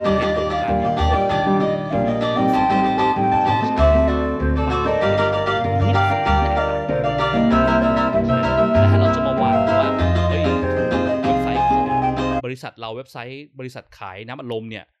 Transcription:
<<
  \new Staff \with { instrumentName = "Flute" } { \time 4/4 \key ees \major \tempo 4 = 97 ees''8. f''8. g''4 ees''16 d''16 f''16 ees''8 g''16~ | g''8. a''16 g''8 r8 fes''8 d''8 c''16 d''8 ees''16~ | ees''8. f''8. g''4 ees''16 d''16 c''16 d''8 ees''16 | c''8 d''8 e''16 c''16 d''16 e''8. r8 g''16 f''8 ees''16~ |
ees''8. d''16 c''8. ees''16 f''8 aes''8 aes''16 g''8 f''16 | }
  \new Staff \with { instrumentName = "Cavaquinho" } { \time 4/4 \key ees \major <d' g' d'' ees''>16 <d' g' d'' ees''>16 <d' g' d'' ees''>16 <d' g' d'' ees''>16 r16 <g' d'' ees''>16 <d' g' d'' ees''>16 <g' d'' ees''>16 <d' g' d'' ees''>8 <g' d'' ees''>8. <g' d'' ees''>16 <d' g' d'' ees''>16 <g' d'' ees''>16 | <g' c'' ees'' a''>16 <g' c'' ees'' a''>16 <g' c'' ees'' a''>16 <g' c'' ees'' a''>16 r16 <c'' ees'' a''>16 <g' c'' ees'' a''>16 <c'' ees'' a''>16 <fis' a' c'' d''>8 <fis' a' c'' d''>8. <a' c'' d''>16 <fis' a' c'' d''>16 <a' c'' d''>16 | <g' bes' d'' f''>16 <g' bes' d'' f''>16 <g' bes' d'' f''>16 <g' bes' d'' f''>16 r16 <bes' d'' f''>16 <g' bes' d'' f''>16 <bes' d'' f''>16 <g' bes' d'' f''>8 <g' bes' d'' f''>8. <bes' d'' f''>16 <g' bes' d'' f''>16 <bes' d'' f''>16 | <e' bes' c'' e''>16 <e' bes' c'' e''>16 <e' bes' c'' e''>16 <e' bes' c'' e''>16 r16 <bes' c'' e''>16 <e' bes' c'' e''>16 <bes' c'' e''>16 <e' bes' c'' e''>8 <e' bes' c'' e''>8. <bes' c'' e''>16 <e' bes' c'' e''>16 <bes' c'' e''>16 |
<f' aes' c'' ees''>16 <f' aes' c'' ees''>16 <f' aes' c'' ees''>16 <f' aes' c'' ees''>16 r16 <aes' c'' ees''>16 <f' aes' c'' ees''>16 <aes' c'' ees''>16 <f' aes' c'' ees''>8 <f' aes' c'' ees''>8. <aes' c'' ees''>16 <f' aes' c'' ees''>16 <aes' c'' ees''>16 | }
  \new Staff \with { instrumentName = "Nylon-string guitar" } { \time 4/4 \key ees \major << { <g d' f'>16 <g f'>8. <g d' f'>8. <g d' f'>8 <g d' f'>8. <g d' f'>8 r16 <g c' ees'>16~ | <g c' ees'>16 <g c' ees'>8. <g c' ees'>8. <a c' ges'>8 <a c' fis'>8. <a c' fis'>8 r16 <d' f' bes'>16~ | <d' f' bes'>16 <f' bes'>8. <d' f' bes'>8 r16 <d' f' bes'>8 <d' f' bes'>8. <d' f' bes'>8 r16 <g bes fes'>16~ | <g bes fes'>16 <g bes e'>8. <g bes e'>8 r16 <g bes e'>8 <g bes e'>8. <g bes e'>8. <c' ees' aes'>16~ |
<c' ees' aes'>16 r8 <c' ees' aes'>8. <c' ees' aes'>16 r16 <c' ees' aes'>8 r16 <c' ees' aes'>8. <c' ees' aes'>8 | } \\ { ees4 bes,4 ees4 bes,4 | a,4 a,4 d4 a,4 | g4 d4 g4 d4 | c4 g,4 c4 g,4 |
f4 c4 f4 c4 | } >> }
  \new Staff \with { instrumentName = "Upright bass" } { \clef bass \time 4/4 \key ees \major ees,4 ees,16 ees16 ees,16 r16 bes,,4 bes,,4 | a,,4 a,,16 a,16 a,,16 r16 d,4 d,4 | g,,4 g,,16 g,16 g,,16 r16 d,4 ces,4 | c,4 c,16 c16 c,16 r16 g,8 r8 bes,,8 g,,8 |
f,4 f,16 f16 f,16 r16 c,4 c,4 | }
>>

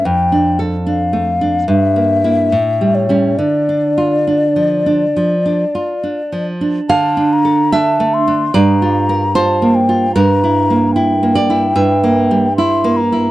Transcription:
<<
  \new Staff \with { instrumentName = "Flute" } { \time 4/4 \key d \minor \tempo 4 = 74 g''8 r8 f''4 e''4. cis''8 | d''2.~ d''8 r8 | a''8 bes''8 a''8 c'''8 bes''4 a''8 g''8 | bes''4 g''2 c'''8 bes''8 | }
  \new Staff \with { instrumentName = "Nylon-string guitar" } { \time 4/4 \key d \minor << { r1 | r1 | f''4 e''4 d''4 c''4 | bes'4. d''8 e''4. r8 | } \\ { \tuplet 3/2 { f,8 d'8 a'8 d'8 a8 d'8 g,8 bes8 <bes e'>8 a,8 g8 <g cis'>8 } | \tuplet 3/2 { d8 d'8 f'8 d'8 f8 d'8 f8 d'8 f'8 d'8 f8 d'8 } | \tuplet 3/2 { d8 d'8 a'8 d'8 a8 d'8 g,8 f'8 bes'8 f'8 bes8 f'8 } | \tuplet 3/2 { g,8 e'8 bes8 e'8 bes8 e'8 g,8 bes8 g8 e'8 bes8 e'8 } | } >> }
>>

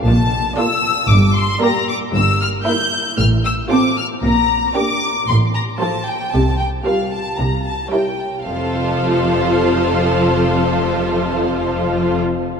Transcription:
<<
  \new Staff \with { instrumentName = "Violin section" } { \time 4/4 \key f \major \tempo 4 = 114 a''4 e'''4 d'''8 c'''8 bes''8 d'''8 | e'''8 f'''8 g'''4 f'''8 e'''8 d'''8 f'''8 | bes''4 d'''4 c'''8 bes''8 a''8 g''8 | a''8 g''8 f''8 a''8 bes''8 a''8 g''4 |
f''1~ | f''1 | }
  \new Staff \with { instrumentName = "Violin section" } { \time 4/4 \key f \major r4 <a' d''>4 r4 <bes' d''>4 | r4 <bes' e''>4 r4 <a' c''>4 | r4 <g' d''>4 r4 <a' c''>4 | r4 <bes' c''>4 r4 <bes' des''>4 |
<a' c''>1~ | <a' c''>1 | }
  \new Staff \with { instrumentName = "Viola section" } { \time 4/4 \key f \major r4 <bes f'>4 r4 <bes g'>4 | r4 <bes e'>4 r4 <c' f'>4 | r4 <bes d'>4 r4 <f f'>4 | r4 <g f'>4 r4 <g e'>4 |
<f f'>1~ | <f f'>1 | }
  \new Staff \with { instrumentName = "Cello section" } { \clef bass \time 4/4 \key f \major bes,4 r4 g,4 r4 | g,4 r4 a,4 r4 | bes,4 r4 a,4 r4 | c4 r4 c4 r4 |
f,1~ | f,1 | }
  \new Staff \with { instrumentName = "Double bass section" } { \clef bass \time 4/4 \key f \major bes,,4 r4 g,,4 r4 | g,,4 r4 a,,4 r4 | bes,,4 r4 a,,4 r4 | c,4 r4 c,4 r4 |
f,,1~ | f,,1 | }
>>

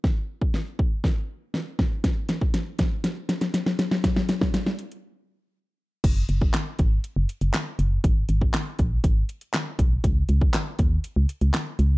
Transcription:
<<
  \new Staff \with { instrumentName = "FM bass" } { \clef bass \time 4/4 \key aes \dorian \tempo 4 = 120 r1 | r1 | r1 | ges,,8 ges,,8 r8 aes,,8 r16 ges,,16 r16 ges,,16 r8 ges,,8 |
aes,,8 aes,,8 r8 bes,,8 aes,,8 r4 ces,8 | des,8 des,8 r8 ees,8 r16 des,16 r16 des,16 r8 des,8 | }
  \new DrumStaff \with { instrumentName = "Drums" } \drummode { \time 4/4 <bd sn>8. bd16 sn8 bd8 <bd sn>4 sn8 <bd sn>8 | <hh bd sn>8 <hh sn>16 bd16 <hh sn>8 <hh bd sn>8 <hh sn>8 <hh sn>16 <hh sn>16 <hh sn>16 sn16 <hh sn>16 sn16 | <hh bd sn>16 sn16 <hh sn>16 <bd sn>16 <hh sn>16 sn16 hh16 hh16 r4 r4 | <cymc hh bd>8 hh16 bd16 <hc hh sn>8 <hh bd>8 hh8 hh16 hh16 <hc hh sn>8 hh8 |
<hh bd>8 hh16 bd16 <hc hh sn>8 <hh bd>8 <hh bd>8 hh16 hh16 <hc hh sn>8 <hh bd>8 | <hh bd>8 hh16 bd16 <hc hh sn>8 <hh bd>8 hh8 hh16 hh16 <hc hh sn>8 hh8 | }
>>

